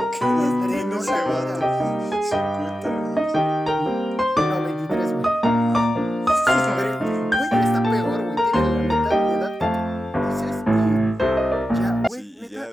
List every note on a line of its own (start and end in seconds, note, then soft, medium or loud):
0.00 0.19 A#4 medium
0.00 0.17 A#5 medium
0.21 0.65 B2 medium
0.21 1.03 B4 medium
0.21 1.03 G5 medium
0.21 0.94 B5 medium
0.73 1.02 G3 medium
0.73 1.02 D4 medium
1.07 1.56 C5 medium
1.07 1.56 G5 medium
1.07 1.51 C6 medium
1.26 1.70 C3 medium
1.26 1.57 D#4 medium
1.61 2.09 G4 medium
1.61 2.09 D#5 medium
1.61 2.04 G5 medium
1.80 2.08 G3 soft
1.80 2.08 A#3 soft
1.80 2.08 D#4 medium
2.12 2.30 G#4 medium
2.12 2.27 G#5 medium
2.31 2.75 G2 medium
2.31 3.13 G4 medium
2.31 3.13 D#5 medium
2.31 3.04 G5 medium
2.84 3.13 G3 soft
2.84 3.13 A#3 soft
2.84 3.13 D#4 medium
3.17 3.34 D#4 medium
3.17 3.32 D#5 medium
3.34 3.79 D#3 medium
3.34 3.66 G4 medium
3.34 3.66 D#5 medium
3.34 3.63 G5 medium
3.66 4.16 A#4 medium
3.66 4.16 G5 medium
3.66 4.11 A#5 medium
3.86 4.15 G3 soft
3.86 4.15 A#3 soft
3.86 4.15 C4 medium
4.19 4.37 C5 medium
4.19 4.35 C6 medium
4.37 4.82 D#3 medium
4.37 4.67 F#4 medium
4.37 5.20 D5 medium
4.37 5.11 D6 loud
4.89 5.19 F#3 medium
4.89 5.20 A#3 medium
4.89 5.20 D#4 medium
5.24 5.43 D#5 medium
5.24 5.40 D#6 medium
5.43 5.88 A#2 medium
5.43 5.74 D4 medium
5.43 5.75 A#4 medium
5.43 5.75 F5 medium
5.43 5.72 A#5 medium
5.75 6.25 D5 medium
5.75 6.25 A#5 medium
5.75 6.20 D6 loud
5.95 6.24 F3 medium
5.95 6.25 A#3 medium
5.95 6.25 D4 medium
6.27 6.47 D#5 medium
6.27 6.44 D#6 loud
6.47 6.92 C3 medium
6.47 7.30 F5 medium
6.47 7.30 C6 medium
6.47 7.20 F6 loud
7.00 7.29 F3 soft
7.00 7.30 A3 medium
7.00 7.30 D#4 medium
7.32 7.50 G5 medium
7.32 7.49 G6 loud
7.51 7.97 A#2 medium
7.51 7.82 D4 soft
7.51 7.85 G4 medium
7.51 7.84 D5 medium
7.51 7.80 G5 medium
7.85 8.35 A4 medium
7.85 8.30 A5 medium
8.03 8.33 F3 soft
8.03 8.33 A#3 soft
8.03 8.34 D4 medium
8.37 8.56 A#4 medium
8.37 8.54 A#5 medium
8.53 9.00 D#2 medium
8.53 8.85 G3 medium
8.53 8.88 C5 medium
8.53 8.84 C6 medium
8.90 9.09 A#4 medium
8.90 9.07 A#5 medium
9.10 9.39 G3 soft
9.10 9.39 A#3 soft
9.10 9.40 D#4 soft
9.10 9.60 G4 medium
9.10 9.60 D#5 medium
9.10 9.55 G5 loud
9.60 10.06 F2 medium
9.60 9.92 A3 soft
9.60 11.16 A4 soft
9.60 11.16 F5 medium
9.60 10.95 A5 medium
10.14 10.54 G1 medium
10.14 10.54 G2 medium
10.66 11.06 A1 medium
10.66 11.06 A2 medium
11.20 11.60 C2 medium
11.20 11.59 C3 medium
11.20 11.36 A4 medium
11.20 11.37 C5 medium
11.37 11.53 C5 soft
11.37 11.54 D#5 medium
11.52 12.02 A#4 medium
11.52 11.97 D5 medium
11.70 12.07 A#1 medium
11.70 12.07 A#2 medium
12.04 12.07 F5 medium